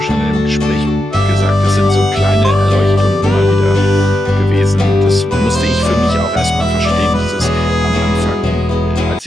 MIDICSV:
0, 0, Header, 1, 4, 480
1, 0, Start_track
1, 0, Tempo, 521739
1, 1040, Time_signature, 4, 2, 24, 8
1, 8454, End_track
2, 0, Start_track
2, 0, Title_t, "Harmonica"
2, 0, Program_c, 0, 22
2, 0, Note_on_c, 0, 69, 81
2, 506, Note_off_c, 0, 69, 0
2, 1038, Note_on_c, 0, 76, 91
2, 1373, Note_on_c, 0, 74, 89
2, 1387, Note_off_c, 0, 76, 0
2, 1750, Note_on_c, 0, 78, 90
2, 1763, Note_off_c, 0, 74, 0
2, 1992, Note_on_c, 0, 76, 89
2, 2006, Note_off_c, 0, 78, 0
2, 2237, Note_off_c, 0, 76, 0
2, 2249, Note_on_c, 0, 74, 87
2, 2693, Note_off_c, 0, 74, 0
2, 2732, Note_on_c, 0, 74, 82
2, 2951, Note_off_c, 0, 74, 0
2, 2975, Note_on_c, 0, 71, 83
2, 4374, Note_off_c, 0, 71, 0
2, 4887, Note_on_c, 0, 71, 85
2, 5116, Note_on_c, 0, 72, 83
2, 5129, Note_off_c, 0, 71, 0
2, 5367, Note_on_c, 0, 74, 90
2, 5380, Note_off_c, 0, 72, 0
2, 5617, Note_on_c, 0, 76, 84
2, 5631, Note_off_c, 0, 74, 0
2, 5851, Note_off_c, 0, 76, 0
2, 5857, Note_on_c, 0, 78, 96
2, 6086, Note_on_c, 0, 76, 88
2, 6100, Note_off_c, 0, 78, 0
2, 6318, Note_on_c, 0, 74, 93
2, 6332, Note_off_c, 0, 76, 0
2, 6569, Note_on_c, 0, 71, 83
2, 6583, Note_off_c, 0, 74, 0
2, 6806, Note_off_c, 0, 71, 0
2, 6816, Note_on_c, 0, 68, 91
2, 8210, Note_off_c, 0, 68, 0
2, 8454, End_track
3, 0, Start_track
3, 0, Title_t, "Steel-string acoustic guitar"
3, 0, Program_c, 1, 25
3, 62, Note_on_c, 1, 50, 57
3, 76, Note_on_c, 1, 62, 68
3, 91, Note_on_c, 1, 66, 68
3, 97, Note_on_c, 1, 69, 69
3, 295, Note_off_c, 1, 69, 0
3, 306, Note_on_c, 1, 69, 58
3, 309, Note_off_c, 1, 66, 0
3, 310, Note_off_c, 1, 50, 0
3, 317, Note_off_c, 1, 62, 0
3, 320, Note_on_c, 1, 66, 49
3, 333, Note_on_c, 1, 62, 50
3, 551, Note_off_c, 1, 62, 0
3, 553, Note_off_c, 1, 69, 0
3, 555, Note_off_c, 1, 66, 0
3, 556, Note_on_c, 1, 50, 81
3, 562, Note_on_c, 1, 62, 85
3, 566, Note_on_c, 1, 66, 93
3, 576, Note_on_c, 1, 69, 98
3, 769, Note_off_c, 1, 69, 0
3, 780, Note_on_c, 1, 69, 53
3, 789, Note_off_c, 1, 66, 0
3, 797, Note_off_c, 1, 50, 0
3, 797, Note_off_c, 1, 62, 0
3, 800, Note_on_c, 1, 66, 46
3, 808, Note_on_c, 1, 62, 43
3, 1030, Note_off_c, 1, 69, 0
3, 1036, Note_on_c, 1, 43, 61
3, 1040, Note_off_c, 1, 66, 0
3, 1040, Note_on_c, 1, 55, 69
3, 1041, Note_on_c, 1, 50, 72
3, 1044, Note_off_c, 1, 62, 0
3, 1055, Note_on_c, 1, 59, 69
3, 1057, Note_on_c, 1, 62, 77
3, 1060, Note_on_c, 1, 67, 79
3, 1261, Note_off_c, 1, 67, 0
3, 1272, Note_on_c, 1, 67, 53
3, 1274, Note_off_c, 1, 62, 0
3, 1279, Note_off_c, 1, 43, 0
3, 1280, Note_off_c, 1, 55, 0
3, 1281, Note_off_c, 1, 50, 0
3, 1283, Note_off_c, 1, 59, 0
3, 1285, Note_on_c, 1, 62, 46
3, 1294, Note_on_c, 1, 59, 40
3, 1301, Note_on_c, 1, 55, 41
3, 1512, Note_off_c, 1, 59, 0
3, 1512, Note_on_c, 1, 43, 68
3, 1513, Note_off_c, 1, 55, 0
3, 1513, Note_on_c, 1, 50, 74
3, 1517, Note_off_c, 1, 67, 0
3, 1520, Note_off_c, 1, 62, 0
3, 1524, Note_on_c, 1, 55, 79
3, 1524, Note_on_c, 1, 59, 68
3, 1531, Note_on_c, 1, 62, 73
3, 1531, Note_on_c, 1, 67, 74
3, 1753, Note_off_c, 1, 67, 0
3, 1757, Note_off_c, 1, 43, 0
3, 1758, Note_off_c, 1, 50, 0
3, 1763, Note_off_c, 1, 55, 0
3, 1763, Note_off_c, 1, 59, 0
3, 1764, Note_off_c, 1, 62, 0
3, 1764, Note_on_c, 1, 67, 46
3, 1775, Note_on_c, 1, 62, 44
3, 1786, Note_on_c, 1, 59, 43
3, 1801, Note_on_c, 1, 55, 38
3, 1998, Note_off_c, 1, 55, 0
3, 2003, Note_off_c, 1, 67, 0
3, 2004, Note_off_c, 1, 59, 0
3, 2009, Note_off_c, 1, 62, 0
3, 2009, Note_on_c, 1, 55, 55
3, 2015, Note_on_c, 1, 59, 57
3, 2030, Note_on_c, 1, 62, 60
3, 2033, Note_on_c, 1, 67, 59
3, 2239, Note_off_c, 1, 67, 0
3, 2246, Note_off_c, 1, 55, 0
3, 2249, Note_off_c, 1, 59, 0
3, 2250, Note_on_c, 1, 67, 51
3, 2254, Note_off_c, 1, 62, 0
3, 2265, Note_on_c, 1, 62, 49
3, 2275, Note_on_c, 1, 59, 44
3, 2282, Note_on_c, 1, 55, 42
3, 2481, Note_off_c, 1, 59, 0
3, 2486, Note_on_c, 1, 43, 68
3, 2487, Note_off_c, 1, 55, 0
3, 2487, Note_off_c, 1, 67, 0
3, 2489, Note_off_c, 1, 62, 0
3, 2492, Note_on_c, 1, 50, 71
3, 2492, Note_on_c, 1, 59, 77
3, 2498, Note_on_c, 1, 55, 78
3, 2500, Note_on_c, 1, 62, 76
3, 2505, Note_on_c, 1, 67, 81
3, 2709, Note_off_c, 1, 67, 0
3, 2712, Note_off_c, 1, 62, 0
3, 2720, Note_on_c, 1, 67, 50
3, 2723, Note_on_c, 1, 62, 47
3, 2725, Note_off_c, 1, 43, 0
3, 2726, Note_off_c, 1, 59, 0
3, 2728, Note_off_c, 1, 50, 0
3, 2731, Note_off_c, 1, 55, 0
3, 2737, Note_on_c, 1, 59, 41
3, 2746, Note_on_c, 1, 55, 38
3, 2962, Note_off_c, 1, 67, 0
3, 2963, Note_on_c, 1, 43, 63
3, 2964, Note_off_c, 1, 55, 0
3, 2964, Note_off_c, 1, 62, 0
3, 2969, Note_off_c, 1, 59, 0
3, 2970, Note_on_c, 1, 50, 72
3, 2975, Note_on_c, 1, 55, 67
3, 2980, Note_on_c, 1, 59, 69
3, 2981, Note_on_c, 1, 62, 78
3, 2985, Note_on_c, 1, 67, 76
3, 3179, Note_off_c, 1, 67, 0
3, 3190, Note_on_c, 1, 67, 46
3, 3198, Note_off_c, 1, 62, 0
3, 3200, Note_off_c, 1, 59, 0
3, 3204, Note_off_c, 1, 43, 0
3, 3207, Note_off_c, 1, 50, 0
3, 3210, Note_off_c, 1, 55, 0
3, 3210, Note_on_c, 1, 62, 48
3, 3211, Note_on_c, 1, 59, 42
3, 3223, Note_on_c, 1, 55, 43
3, 3437, Note_off_c, 1, 67, 0
3, 3446, Note_off_c, 1, 55, 0
3, 3447, Note_off_c, 1, 62, 0
3, 3448, Note_off_c, 1, 59, 0
3, 3448, Note_on_c, 1, 43, 70
3, 3455, Note_on_c, 1, 50, 68
3, 3457, Note_on_c, 1, 55, 68
3, 3463, Note_on_c, 1, 62, 77
3, 3464, Note_on_c, 1, 59, 70
3, 3468, Note_on_c, 1, 67, 75
3, 3663, Note_off_c, 1, 67, 0
3, 3674, Note_on_c, 1, 67, 48
3, 3677, Note_off_c, 1, 62, 0
3, 3686, Note_off_c, 1, 43, 0
3, 3687, Note_off_c, 1, 59, 0
3, 3688, Note_on_c, 1, 62, 47
3, 3690, Note_off_c, 1, 50, 0
3, 3691, Note_off_c, 1, 55, 0
3, 3698, Note_on_c, 1, 59, 42
3, 3707, Note_on_c, 1, 55, 43
3, 3901, Note_off_c, 1, 55, 0
3, 3912, Note_on_c, 1, 55, 65
3, 3917, Note_off_c, 1, 59, 0
3, 3920, Note_off_c, 1, 67, 0
3, 3927, Note_off_c, 1, 62, 0
3, 3928, Note_on_c, 1, 59, 60
3, 3942, Note_on_c, 1, 62, 68
3, 3946, Note_on_c, 1, 67, 65
3, 4159, Note_off_c, 1, 55, 0
3, 4166, Note_off_c, 1, 67, 0
3, 4167, Note_off_c, 1, 59, 0
3, 4173, Note_off_c, 1, 62, 0
3, 4177, Note_on_c, 1, 67, 52
3, 4197, Note_on_c, 1, 62, 48
3, 4205, Note_on_c, 1, 59, 47
3, 4208, Note_on_c, 1, 55, 43
3, 4400, Note_on_c, 1, 43, 84
3, 4401, Note_off_c, 1, 59, 0
3, 4403, Note_off_c, 1, 55, 0
3, 4408, Note_off_c, 1, 62, 0
3, 4411, Note_off_c, 1, 67, 0
3, 4412, Note_on_c, 1, 59, 83
3, 4414, Note_on_c, 1, 55, 80
3, 4415, Note_on_c, 1, 50, 83
3, 4419, Note_on_c, 1, 62, 84
3, 4421, Note_on_c, 1, 67, 81
3, 4642, Note_off_c, 1, 67, 0
3, 4643, Note_off_c, 1, 43, 0
3, 4648, Note_off_c, 1, 62, 0
3, 4649, Note_off_c, 1, 59, 0
3, 4650, Note_off_c, 1, 50, 0
3, 4650, Note_off_c, 1, 55, 0
3, 4653, Note_on_c, 1, 67, 48
3, 4660, Note_on_c, 1, 62, 43
3, 4676, Note_on_c, 1, 59, 39
3, 4682, Note_on_c, 1, 55, 42
3, 4884, Note_on_c, 1, 40, 69
3, 4887, Note_off_c, 1, 59, 0
3, 4890, Note_off_c, 1, 67, 0
3, 4891, Note_on_c, 1, 47, 73
3, 4891, Note_on_c, 1, 56, 68
3, 4892, Note_off_c, 1, 55, 0
3, 4893, Note_off_c, 1, 62, 0
3, 4896, Note_on_c, 1, 54, 68
3, 4899, Note_on_c, 1, 59, 74
3, 4899, Note_on_c, 1, 64, 67
3, 5106, Note_off_c, 1, 64, 0
3, 5117, Note_on_c, 1, 64, 49
3, 5122, Note_off_c, 1, 59, 0
3, 5125, Note_off_c, 1, 40, 0
3, 5128, Note_off_c, 1, 47, 0
3, 5128, Note_off_c, 1, 56, 0
3, 5131, Note_off_c, 1, 54, 0
3, 5133, Note_on_c, 1, 59, 45
3, 5143, Note_on_c, 1, 56, 42
3, 5145, Note_on_c, 1, 54, 40
3, 5361, Note_off_c, 1, 64, 0
3, 5365, Note_on_c, 1, 40, 62
3, 5368, Note_off_c, 1, 54, 0
3, 5369, Note_off_c, 1, 59, 0
3, 5371, Note_off_c, 1, 56, 0
3, 5376, Note_on_c, 1, 47, 73
3, 5379, Note_on_c, 1, 54, 74
3, 5382, Note_on_c, 1, 56, 62
3, 5389, Note_on_c, 1, 59, 73
3, 5391, Note_on_c, 1, 64, 68
3, 5590, Note_off_c, 1, 64, 0
3, 5601, Note_on_c, 1, 64, 46
3, 5604, Note_off_c, 1, 59, 0
3, 5605, Note_off_c, 1, 40, 0
3, 5611, Note_off_c, 1, 47, 0
3, 5612, Note_off_c, 1, 54, 0
3, 5614, Note_off_c, 1, 56, 0
3, 5615, Note_on_c, 1, 59, 44
3, 5626, Note_on_c, 1, 56, 41
3, 5631, Note_on_c, 1, 54, 37
3, 5831, Note_off_c, 1, 54, 0
3, 5842, Note_on_c, 1, 54, 52
3, 5843, Note_off_c, 1, 64, 0
3, 5849, Note_off_c, 1, 56, 0
3, 5850, Note_off_c, 1, 59, 0
3, 5860, Note_on_c, 1, 56, 56
3, 5869, Note_on_c, 1, 59, 57
3, 5876, Note_on_c, 1, 64, 62
3, 6075, Note_off_c, 1, 64, 0
3, 6083, Note_off_c, 1, 54, 0
3, 6084, Note_off_c, 1, 59, 0
3, 6086, Note_on_c, 1, 64, 45
3, 6093, Note_off_c, 1, 56, 0
3, 6095, Note_on_c, 1, 59, 47
3, 6108, Note_on_c, 1, 56, 43
3, 6114, Note_on_c, 1, 54, 41
3, 6325, Note_off_c, 1, 64, 0
3, 6326, Note_on_c, 1, 40, 68
3, 6328, Note_off_c, 1, 54, 0
3, 6330, Note_off_c, 1, 59, 0
3, 6332, Note_off_c, 1, 56, 0
3, 6337, Note_on_c, 1, 47, 70
3, 6339, Note_on_c, 1, 54, 73
3, 6343, Note_on_c, 1, 56, 75
3, 6345, Note_on_c, 1, 59, 84
3, 6349, Note_on_c, 1, 64, 78
3, 6558, Note_off_c, 1, 64, 0
3, 6565, Note_off_c, 1, 40, 0
3, 6569, Note_on_c, 1, 64, 43
3, 6571, Note_off_c, 1, 47, 0
3, 6572, Note_off_c, 1, 54, 0
3, 6574, Note_off_c, 1, 56, 0
3, 6575, Note_off_c, 1, 59, 0
3, 6587, Note_on_c, 1, 59, 42
3, 6588, Note_on_c, 1, 56, 39
3, 6600, Note_on_c, 1, 54, 34
3, 6806, Note_off_c, 1, 64, 0
3, 6815, Note_off_c, 1, 59, 0
3, 6816, Note_off_c, 1, 56, 0
3, 6817, Note_off_c, 1, 54, 0
3, 6826, Note_on_c, 1, 40, 71
3, 6828, Note_on_c, 1, 47, 71
3, 6828, Note_on_c, 1, 54, 77
3, 6839, Note_on_c, 1, 56, 68
3, 6843, Note_on_c, 1, 59, 85
3, 6846, Note_on_c, 1, 64, 85
3, 7051, Note_off_c, 1, 64, 0
3, 7055, Note_off_c, 1, 40, 0
3, 7056, Note_off_c, 1, 47, 0
3, 7056, Note_off_c, 1, 54, 0
3, 7061, Note_off_c, 1, 56, 0
3, 7062, Note_on_c, 1, 64, 50
3, 7063, Note_off_c, 1, 59, 0
3, 7074, Note_on_c, 1, 59, 49
3, 7084, Note_on_c, 1, 56, 39
3, 7098, Note_on_c, 1, 54, 42
3, 7293, Note_off_c, 1, 64, 0
3, 7296, Note_on_c, 1, 40, 69
3, 7298, Note_off_c, 1, 59, 0
3, 7300, Note_off_c, 1, 54, 0
3, 7301, Note_on_c, 1, 47, 68
3, 7303, Note_off_c, 1, 56, 0
3, 7311, Note_on_c, 1, 54, 76
3, 7315, Note_on_c, 1, 56, 74
3, 7319, Note_on_c, 1, 64, 75
3, 7320, Note_on_c, 1, 59, 65
3, 7515, Note_off_c, 1, 64, 0
3, 7525, Note_off_c, 1, 59, 0
3, 7526, Note_on_c, 1, 64, 51
3, 7529, Note_off_c, 1, 40, 0
3, 7532, Note_off_c, 1, 47, 0
3, 7536, Note_on_c, 1, 59, 48
3, 7537, Note_off_c, 1, 54, 0
3, 7539, Note_off_c, 1, 56, 0
3, 7554, Note_on_c, 1, 56, 44
3, 7558, Note_on_c, 1, 54, 44
3, 7750, Note_off_c, 1, 54, 0
3, 7761, Note_on_c, 1, 54, 68
3, 7764, Note_off_c, 1, 64, 0
3, 7768, Note_off_c, 1, 56, 0
3, 7769, Note_off_c, 1, 59, 0
3, 7779, Note_on_c, 1, 56, 65
3, 7788, Note_on_c, 1, 59, 63
3, 7791, Note_on_c, 1, 64, 64
3, 7985, Note_off_c, 1, 64, 0
3, 7996, Note_on_c, 1, 64, 53
3, 8001, Note_off_c, 1, 54, 0
3, 8001, Note_off_c, 1, 59, 0
3, 8010, Note_off_c, 1, 56, 0
3, 8012, Note_on_c, 1, 59, 55
3, 8021, Note_on_c, 1, 56, 50
3, 8028, Note_on_c, 1, 54, 46
3, 8238, Note_off_c, 1, 64, 0
3, 8239, Note_on_c, 1, 40, 83
3, 8243, Note_off_c, 1, 54, 0
3, 8246, Note_off_c, 1, 59, 0
3, 8248, Note_on_c, 1, 47, 80
3, 8250, Note_off_c, 1, 56, 0
3, 8254, Note_on_c, 1, 54, 80
3, 8257, Note_on_c, 1, 59, 91
3, 8261, Note_on_c, 1, 56, 96
3, 8262, Note_on_c, 1, 64, 92
3, 8454, Note_off_c, 1, 40, 0
3, 8454, Note_off_c, 1, 47, 0
3, 8454, Note_off_c, 1, 54, 0
3, 8454, Note_off_c, 1, 56, 0
3, 8454, Note_off_c, 1, 59, 0
3, 8454, Note_off_c, 1, 64, 0
3, 8454, End_track
4, 0, Start_track
4, 0, Title_t, "Fingered electric bass"
4, 0, Program_c, 2, 33
4, 83, Note_on_c, 2, 38, 85
4, 904, Note_off_c, 2, 38, 0
4, 1050, Note_on_c, 2, 31, 88
4, 1869, Note_off_c, 2, 31, 0
4, 1997, Note_on_c, 2, 31, 87
4, 2822, Note_off_c, 2, 31, 0
4, 2966, Note_on_c, 2, 31, 86
4, 3787, Note_off_c, 2, 31, 0
4, 3932, Note_on_c, 2, 31, 83
4, 4751, Note_off_c, 2, 31, 0
4, 4896, Note_on_c, 2, 28, 85
4, 5713, Note_off_c, 2, 28, 0
4, 5848, Note_on_c, 2, 28, 84
4, 6667, Note_off_c, 2, 28, 0
4, 6803, Note_on_c, 2, 28, 83
4, 7623, Note_off_c, 2, 28, 0
4, 7755, Note_on_c, 2, 28, 88
4, 8372, Note_off_c, 2, 28, 0
4, 8454, End_track
0, 0, End_of_file